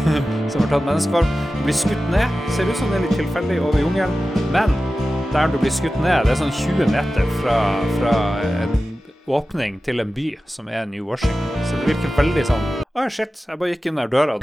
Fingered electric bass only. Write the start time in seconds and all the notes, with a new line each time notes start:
Already playing: D2
0.27 A2
0.58 D2
0.90 G2
1.22 D2
1.54 D2
1.84 A1
2.16 A#1
2.48 A#1
2.79 A#1
3.11 A#1
3.43 F2
3.74 A#1
4.05 A#1
4.36 A#1
4.68 C2
4.99 C2
5.31 C2
5.63 C2
5.95 C2
6.25 D2
6.58 D2
6.88 D2
7.18 A#1
7.50 A#1
7.82 A#1
8.12 A#1
8.43 F2
11.24 A#1
11.55 A#1
11.87 A#1
12.18 F#1
12.49 G1
12.80 A#1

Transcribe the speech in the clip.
som har tatt menneskeform. Du blir skutt ned. Ser ut som det er litt tilfeldig over jungelen, men der du blir skutt ned. Det er sånn 20 meter fra, fra, en åpning til en by som er New Washington. Så det virker veldig sånn Å, oh, shit, jeg bare gikk inn der døra, og